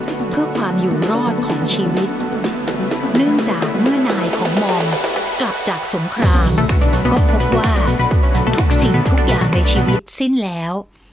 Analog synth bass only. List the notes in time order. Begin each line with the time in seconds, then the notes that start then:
0.31 B1
0.44 B1
0.79 B1
0.91 B1
1.15 B1
1.26 B1
1.38 B1
1.73 B1
1.85 B1
2.20 B1
2.33 B1
2.68 B1
2.80 B1
3.03 B1
3.15 B1
3.27 B1
3.62 B1
3.74 B1
4.10 B1
4.22 B1
4.57 B1
4.69 B1
4.93 B1
5.04 B1
5.16 B1
6.46 B1
6.58 B1
6.82 B1
6.93 B1
7.05 B1
7.40 B1
7.52 B1
7.88 B1
8.00 B1
8.35 B1
8.47 B1
8.70 B1
8.82 B1
8.94 B1
9.29 B1
9.41 B1
9.76 B1
9.88 B1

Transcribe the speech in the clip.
เพื่อความอยู่รอดของชีวิตเนื่องจากเมื่อนายของมอมกลับจากสงครามก็พบว่าทุกสิ่งทุกอย่างในชีวิตสิ้นแล้ว